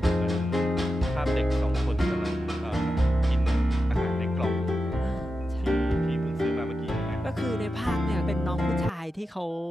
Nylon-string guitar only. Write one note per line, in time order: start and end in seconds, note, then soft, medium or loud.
0.02 0.98 F3 medium
0.02 0.35 C4 medium
0.02 0.35 D#4 medium
0.02 0.35 G#4 medium
0.52 1.01 C4 medium
0.52 1.01 D#4 medium
0.52 1.01 G#4 medium
1.02 1.97 C3 medium
1.26 1.95 C4 medium
1.26 1.95 D#4 medium
1.26 1.95 G#4 medium
1.99 2.94 D#3 medium
1.99 2.68 F#3 medium
1.99 2.69 C#4 medium
1.99 2.69 F4 medium
2.72 3.41 E3 medium
2.72 3.42 A#3 medium
2.72 3.42 D4 medium
2.97 3.92 C3 medium
3.46 3.91 E3 medium
3.46 3.91 A#3 medium
3.46 3.91 D4 medium
3.95 4.90 F3 medium
3.95 4.26 A3 medium
3.95 4.26 E4 medium
3.95 4.27 G4 medium
4.43 4.57 A3 medium
4.43 4.58 E4 medium
4.43 4.58 G4 medium
4.67 5.61 A3 soft
4.67 5.61 E4 medium
4.67 5.61 G4 medium
4.92 5.87 C3 soft
5.66 6.35 A#3 medium
5.66 6.35 D4 medium
5.66 6.35 G4 medium
5.89 6.85 E3 medium
6.39 6.86 A#3 medium
6.39 6.86 D4 medium
6.39 6.86 G4 medium
6.88 7.83 A2 medium
6.88 7.19 G3 medium
6.88 7.19 C#4 medium
6.88 7.20 E4 medium
7.37 7.81 G3 soft
7.37 7.82 C#4 medium
7.37 7.82 E4 medium
7.86 8.81 D3 medium
7.86 8.55 F3 medium
7.86 8.55 C4 medium
7.86 8.56 E4 medium
8.58 8.89 F3 medium
8.58 8.89 C4 medium
8.58 8.89 E4 medium
8.83 8.89 A2 medium